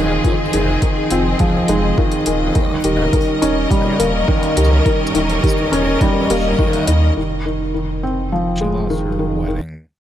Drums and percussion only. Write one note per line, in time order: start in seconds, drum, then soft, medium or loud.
0.24 kick medium
0.24 closed hi-hat soft
0.53 closed hi-hat medium
0.82 kick medium
0.82 closed hi-hat soft
1.11 closed hi-hat medium
1.39 kick loud
1.39 closed hi-hat soft
1.68 closed hi-hat medium
1.98 kick loud
2.12 closed hi-hat soft
2.26 closed hi-hat medium
2.55 kick medium
2.55 closed hi-hat soft
2.84 closed hi-hat medium
3.13 kick medium
3.13 closed hi-hat soft
3.42 closed hi-hat medium
3.71 kick loud
3.71 closed hi-hat soft
4.00 closed hi-hat medium
4.28 kick medium
4.43 closed hi-hat soft
4.57 closed hi-hat medium
4.86 kick medium
4.86 closed hi-hat soft
5.15 closed hi-hat medium
5.30 closed hi-hat soft
5.43 kick medium
5.43 closed hi-hat soft
5.73 closed hi-hat medium
6.01 kick loud
6.01 closed hi-hat soft
6.30 closed hi-hat medium
6.59 kick medium
6.73 closed hi-hat soft
6.87 closed hi-hat medium